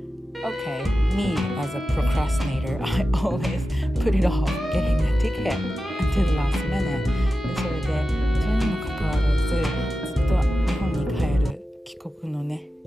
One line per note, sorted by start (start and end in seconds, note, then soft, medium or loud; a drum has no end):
0.35 0.81 B4 loud
0.80 0.87 G4 medium
0.85 1.03 G#1 medium
0.85 0.94 G#3 medium
0.85 1.86 B3 medium
0.85 1.87 D#4 medium
0.85 1.87 F#4 medium
0.85 1.39 G#4 medium
0.85 1.87 A#4 medium
0.85 kick loud
0.85 closed hi-hat medium
1.11 muted clean electric guitar stroke soft
1.11 closed hi-hat medium
1.24 1.33 G#2 medium
1.24 1.34 B3 medium
1.37 1.55 F#2 medium
1.37 1.65 F#4 medium
1.37 snare loud
1.37 clap medium
1.37 closed hi-hat medium
1.50 1.59 B3 medium
1.63 2.67 E4 medium
1.63 muted clean electric guitar stroke soft
1.63 closed hi-hat medium
1.76 1.85 D#4 medium
1.88 2.07 C#2 medium
1.88 2.66 B3 medium
1.88 2.66 E4 medium
1.88 2.66 G#4 medium
1.88 2.66 D#5 medium
1.88 muted clean electric guitar stroke soft
1.88 kick loud
1.88 closed hi-hat medium
2.02 2.11 B3 medium
2.14 2.33 E2 medium
2.14 2.24 C#4 medium
2.14 kick medium
2.14 closed hi-hat medium
2.40 2.50 C#4 medium
2.40 snare loud
2.40 clap medium
2.40 closed hi-hat medium
2.54 2.63 C#2 medium
2.54 muted clean electric guitar stroke soft
2.65 2.75 B1 medium
2.65 3.92 C#4 medium
2.65 3.93 D#4 medium
2.65 3.93 F#4 medium
2.65 3.93 G#4 medium
2.65 closed hi-hat medium
2.79 2.88 A#1 medium
2.79 2.89 B3 medium
2.92 3.10 B1 loud
2.92 3.02 B3 medium
2.92 kick loud
2.92 closed hi-hat medium
3.18 muted clean electric guitar stroke soft
3.18 closed hi-hat medium
3.31 3.40 B2 medium
3.31 3.40 C#4 medium
3.44 3.62 B1 medium
3.44 snare loud
3.44 clap medium
3.44 closed hi-hat medium
3.57 3.67 C#4 medium
3.70 3.88 C#2 medium
3.70 muted clean electric guitar stroke soft
3.70 closed hi-hat medium
3.83 3.92 D#4 medium
3.95 4.05 D#2 loud
3.95 4.97 C#4 medium
3.95 4.97 D#4 medium
3.95 4.97 F#4 medium
3.95 4.97 A#4 medium
3.95 muted clean electric guitar stroke soft
3.95 kick loud
3.95 closed hi-hat medium
4.08 4.17 D#2 medium
4.08 4.18 A#3 medium
4.21 4.39 D#3 medium
4.21 4.31 C#4 medium
4.21 kick medium
4.21 closed hi-hat medium
4.47 4.56 D#3 medium
4.47 4.57 C#4 medium
4.47 5.02 D#5 loud
4.47 snare loud
4.47 clap medium
4.47 closed hi-hat medium
4.61 muted clean electric guitar stroke soft
4.73 4.82 D#2 medium
4.73 kick medium
4.73 closed hi-hat medium
4.86 4.95 G1 medium
4.86 4.96 A#3 medium
4.98 5.17 G#1 loud
4.98 5.09 G#3 medium
4.98 6.00 B3 medium
4.98 6.00 D#4 medium
4.98 6.01 F#4 medium
4.98 5.54 B4 loud
4.98 6.01 A#5 medium
4.98 kick loud
4.98 closed hi-hat medium
5.25 muted clean electric guitar stroke soft
5.25 closed hi-hat medium
5.37 5.47 G#2 medium
5.37 5.47 B3 medium
5.50 5.68 F#2 medium
5.50 5.77 A#4 medium
5.50 snare loud
5.50 clap medium
5.50 closed hi-hat medium
5.64 5.73 B3 medium
5.76 6.57 G#4 loud
5.76 muted clean electric guitar stroke soft
5.76 closed hi-hat medium
5.90 5.99 D#4 medium
6.02 6.20 C#2 loud
6.02 6.80 B3 medium
6.02 6.79 D#4 medium
6.02 6.80 E4 medium
6.02 6.80 G#4 medium
6.02 muted clean electric guitar stroke soft
6.02 kick loud
6.02 closed hi-hat medium
6.16 6.25 B3 medium
6.28 6.46 E2 medium
6.28 6.38 C#4 medium
6.28 kick medium
6.28 closed hi-hat medium
6.53 6.64 C#4 medium
6.53 7.07 B4 loud
6.53 snare loud
6.53 clap medium
6.53 closed hi-hat medium
6.67 6.76 C#2 medium
6.67 muted clean electric guitar stroke soft
6.80 6.89 B1 medium
6.80 8.07 C#4 medium
6.80 8.07 D#4 medium
6.80 8.07 F#4 medium
6.80 8.07 G#4 medium
6.80 closed hi-hat medium
6.93 7.02 A#1 medium
6.93 7.03 B3 medium
7.05 7.24 B1 loud
7.05 7.15 B3 medium
7.05 7.24 G#4 medium
7.05 kick loud
7.05 closed hi-hat medium
7.26 7.34 G4 medium
7.31 7.86 G#4 medium
7.31 muted clean electric guitar stroke soft
7.31 closed hi-hat medium
7.44 7.54 B2 medium
7.44 7.54 C#4 medium
7.57 7.76 B1 medium
7.57 snare loud
7.57 clap medium
7.57 closed hi-hat medium
7.70 7.80 C#4 medium
7.83 8.01 C#2 medium
7.83 8.88 F#4 medium
7.83 muted clean electric guitar stroke soft
7.83 closed hi-hat medium
7.96 8.06 D#4 medium
8.08 8.18 D#2 loud
8.08 9.10 C#4 medium
8.08 9.10 D#4 medium
8.08 9.11 F#4 medium
8.08 9.11 A#4 medium
8.08 muted clean electric guitar stroke soft
8.08 kick loud
8.08 closed hi-hat medium
8.22 8.31 D#2 medium
8.22 8.32 C#4 medium
8.35 8.53 D#3 medium
8.35 8.45 C#4 medium
8.35 kick loud
8.35 closed hi-hat medium
8.60 8.70 D#3 medium
8.60 8.70 A#3 medium
8.60 snare loud
8.60 clap medium
8.60 closed hi-hat medium
8.74 muted clean electric guitar stroke soft
8.87 8.96 D#2 medium
8.87 9.16 F#4 medium
8.87 closed hi-hat medium
9.00 9.09 G1 medium
9.00 9.09 G#3 medium
9.12 9.31 G#1 loud
9.12 10.15 D#3 medium
9.12 9.22 G#3 medium
9.12 11.50 G#3 medium
9.12 10.13 B3 medium
9.12 10.15 B3 medium
9.12 10.14 D#4 medium
9.12 10.14 F#4 medium
9.12 10.16 F#4 medium
9.12 10.14 A#4 medium
9.12 10.16 A#4 medium
9.12 9.65 A#4 medium
9.12 kick loud
9.12 closed hi-hat medium
9.38 9.57 G#1 medium
9.38 muted clean electric guitar stroke soft
9.38 closed hi-hat medium
9.52 9.61 B3 medium
9.64 9.83 B1 loud
9.64 10.11 A#4 medium
9.64 snare loud
9.64 clap medium
9.64 closed hi-hat medium
9.77 9.87 B3 medium
9.90 muted clean electric guitar stroke soft
9.90 closed hi-hat medium
10.03 10.13 D#4 medium
10.11 10.19 A#4 medium
10.15 10.34 C#2 loud
10.15 10.93 C#3 medium
10.15 10.93 E3 medium
10.15 10.93 B3 medium
10.15 11.50 B3 medium
10.15 10.93 C#4 medium
10.15 10.91 D#4 medium
10.15 10.94 E4 medium
10.15 10.93 G#4 medium
10.15 10.94 G#4 medium
10.15 muted clean electric guitar stroke soft
10.15 kick loud
10.15 closed hi-hat medium
10.29 10.39 B3 medium
10.42 10.60 D#2 medium
10.42 10.52 C#4 medium
10.42 kick loud
10.42 closed hi-hat medium
10.68 10.78 C#4 medium
10.68 snare loud
10.68 clap medium
10.68 closed hi-hat medium
10.81 10.90 C#2 medium
10.81 muted clean electric guitar stroke soft
10.92 11.03 B1 loud
10.92 11.50 D#3 medium
10.92 11.50 F#3 medium
10.92 11.50 C#4 medium
10.92 11.44 D#4 medium
10.92 11.44 F#4 medium
10.92 11.50 F#4 medium
10.92 11.45 G#4 medium
10.92 closed hi-hat medium
11.06 11.16 A#1 medium
11.06 11.16 B3 medium
11.19 11.38 B1 loud
11.19 11.29 B3 medium
11.19 kick loud
11.19 closed hi-hat medium
11.45 11.50 B1 medium
11.45 11.50 C#5 medium
11.45 11.50 A#5 medium
11.45 muted clean electric guitar stroke soft
11.45 closed hi-hat medium